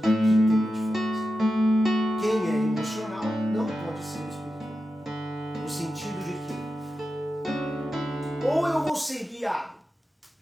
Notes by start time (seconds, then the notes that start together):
0.03 A2 A3 E4
0.50 A3
0.94 F#4
1.39 A3
1.85 F#4
2.30 A3
2.76 B2 E4
3.22 A2 D4
3.67 G2 D3 B3
4.14 B3
4.60 B3
5.06 D3
5.55 B3
6.01 D3
6.50 B3
6.99 A4
7.45 D2 D3 C#4 D4 F#4
7.92 D3 E4
8.41 E4